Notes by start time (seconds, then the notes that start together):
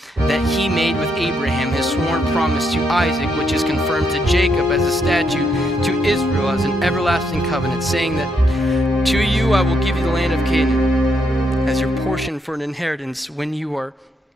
0.17 D#2 A#3 G4 A#4 D#5 G5, taiko
0.43 D#2 G4 A#4 D#5 G5
0.68 D#2 G4 A#4 D#5 G5
0.94 D#2 G#3 G4 A#4 D#5 G5
1.20 D#2 A#3 G4 A#4 D#5 G5
1.46 D#2 G4 A#4 D#5 G5
1.71 D#2 C4 G4 A#4 D#5 G5
1.89 D4
1.97 D#2 G4 A#4 D#5 G5
2.05 C4
2.22 D#2 A#3 G4 A#4 D#5 G5
2.47 D#2 G4 A#4 D#5 G5
2.72 D#2 G4 A#4 D#5 G5
2.98 D#2 G4 A#4 D#5 G5
3.23 D#2 D#4 G4 A#4 D#5 G5
3.49 D#2 G4 A#4 D#5 G5
3.74 D#2 G4 A#4 D#5 G5
4.00 D#2 G4 A#4 D#5 G5
4.24 F1 F2 F4 G#4 C5 G#5, taiko
4.50 F1 F2 F4 G#4 C5 G#5
4.76 F1 F2 F4 G#4 C5 G#5
5.01 F1 F2 D#4 F4 G#4 C5 G#5
5.27 F1 F2 D4 F4 G#4 C5 G#5
5.52 F1 F2 F4 G#4 C5 G#5
5.78 F1 F2 F4 G#4 C5 G#5
6.03 F1 F2 C4 F4 G#4 C5 G#5
6.30 F1 F2 G3 F4 G#4 C5 G#5
6.55 F1 F2 F4 G#4 C5 G#5
6.81 F1 F2 F3 F4 G#4 C5 G#5
7.07 F1 F2 F4 G#4 C5 G#5
7.33 F1 F2 F4 G#4 C5 G#5
7.59 F1 F2 F4 G#4 C5 G#5
7.84 F1 F2 F4 G#4 C5 G#5
8.11 F1 F2 F4 G#4 C5 G#5
8.36 C2 C3 C4 G4 C5 D#5, taiko
9.15 A#3, taiko
9.38 C4
9.92 D4
10.09 D#4
10.25 D4
10.43 C4
11.20 A#3
11.45 C4
11.96 D#4
12.14 F4